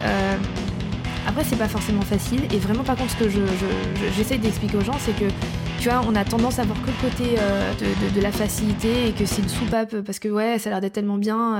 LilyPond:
<<
  \new Staff \with { instrumentName = "Distorted electric guitar" } { \clef bass \time 4/4 \key e \major \tempo 4 = 123 <e, b, e>8 <e, b,>16 <e, b,>16 <e, b,>8 <e, b,>16 <e, b,>16 <e, b, e>8 <e, b,>16 <e, b,>16 <e, b,>8 <e, b, e>16 <e, b,>16 | <e, b,>8 <e, b,>16 <e, b,>16 <e, b,>8 <e, b,>16 <e, b,>16 <e, b, e>8 <e, b,>16 <e, b,>16 <gis, dis gis>8 <gis, dis gis>16 <gis, dis>16 | <e, b, e>8 <e, b,>16 <e, b,>16 <e, b,>8 <e, b,>16 <e, b,>16 <e, b, e>8 <e, b,>16 <e, b,>16 <e, b,>8 <e, b, e>16 <e, b,>16 | <e, b,>8 <e, b,>16 <e, b,>16 <e, b,>8 <e, b,>16 <e, b,>16 <e, b, e>8 <e, b,>16 <e, b,>16 <c g c'>8 <c g c'>16 <c g>16 |
<e, b, e>8 <e, b,>16 <e, b,>16 <e, b,>8 <e, b,>16 <e, b,>16 <e, b, e>8 <e, b,>16 <e, b,>16 <e, b,>8 <e, b, e>16 <e, b,>16 | }
  \new Staff \with { instrumentName = "Picked electric bass" } { \clef bass \time 4/4 \key e \major e,,8 b,,8 e,,8 e,,8 e,,8 e,,8 e,8 e,8 | e,,8 b,,8 e,,8 e,,8 e,,8 a,,8 gis,,8 gis,8 | e,,8 b,,8 e,,8 e,,8 e,,8 e,,8 e,8 e,8 | e,,8 b,,8 e,,8 e,,8 e,,8 b,,8 c,8 c8 |
e,,8 b,,8 e,,8 e,,8 e,,8 e,,8 e,8 e,8 | }
  \new DrumStaff \with { instrumentName = "Drums" } \drummode { \time 4/4 <cymc bd>16 bd16 bd16 bd16 <hho bd sn>16 bd16 bd16 bd16 <hho bd>16 bd16 bd16 bd16 <hho bd sn>16 bd16 bd16 bd16 | <hho bd>16 bd16 bd16 bd16 <hho bd sn>16 bd16 bd16 bd16 <hho bd>16 bd16 bd16 bd16 <hho bd sn>16 bd16 bd16 bd16 | <hho bd>16 bd16 bd16 bd16 <hho bd sn>16 bd16 bd16 bd16 <hho bd>16 bd16 bd16 bd16 <hho bd sn>16 bd16 bd16 bd16 | <hho bd>16 bd16 bd16 bd16 <hho bd sn>16 bd16 bd16 bd16 <hho bd>16 bd16 bd16 bd16 <hho bd sn>16 bd16 bd16 bd16 |
<cymc bd>16 bd16 bd16 bd16 <hho bd sn>16 bd16 bd16 bd16 <hho bd>16 bd16 bd16 bd16 <hho bd sn>16 bd16 bd16 bd16 | }
>>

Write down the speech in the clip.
euh, Après, c'est pas forcément facile. Et vraiment, par contre, ce que je je, je, j'essaye d'expliquer aux gens, c'est que, tu vois, on a tendance à voir que le côté euh, de, de, de, la facilité et que c'est une soupape parce que, ouais, ça a l'air d'être tellement bien,